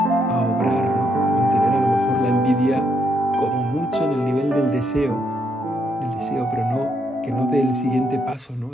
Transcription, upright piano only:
0.00 0.56 A1 medium
0.00 0.56 A2 medium
0.00 0.56 F3 medium
0.00 0.57 A3 medium
0.05 0.58 C4 medium
0.60 5.04 G1 medium
0.60 5.04 G2 medium
1.15 2.74 D3 medium
1.68 3.87 G3 medium
2.22 4.47 B3 soft
2.76 5.04 D3 soft
3.34 3.88 G5 medium
3.92 5.05 G3 medium
3.92 4.47 E5 medium
4.51 5.07 D4 soft
4.51 5.04 D5 medium
5.09 7.28 A2 soft
5.64 7.27 E3 soft
6.20 7.28 A3 soft
6.76 7.30 C#4 soft
7.32 8.33 B2 soft
7.87 8.33 G3 soft

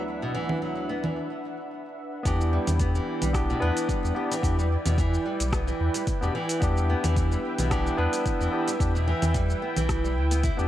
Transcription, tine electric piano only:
0.00 1.16 D2 medium
0.00 1.16 F#3 medium
0.00 1.17 A3 medium
0.00 1.17 B3 medium
0.00 1.18 E4 medium
2.23 3.31 B3 medium
2.23 3.32 D4 medium
2.27 3.33 G4 loud
3.33 3.58 B3 medium
3.33 3.59 D4 medium
3.33 3.59 G4 loud
3.60 4.13 B3 medium
3.60 4.13 D4 medium
3.60 4.14 B4 loud
4.15 4.34 B3 medium
4.15 4.34 D4 medium
4.15 4.35 G4 medium
4.42 4.55 B3 medium
4.42 4.55 D4 medium
4.42 4.56 G4 medium
6.21 6.32 B3 medium
6.21 6.32 D4 medium
6.21 6.33 G4 loud
6.60 7.67 B3 medium
6.60 7.68 D4 medium
6.60 7.69 G4 loud
7.70 7.95 B3 medium
7.70 7.96 D4 medium
7.70 7.96 G4 loud
7.97 8.49 B3 medium
7.97 8.50 D4 medium
7.97 8.50 B4 loud
8.51 8.70 B3 medium
8.51 8.71 D4 medium
8.51 8.71 G4 medium
8.79 8.91 B3 medium
8.79 8.92 D4 medium
8.79 8.92 G4 medium
10.57 10.68 B3 medium
10.57 10.68 D4 medium
10.57 10.68 G4 medium

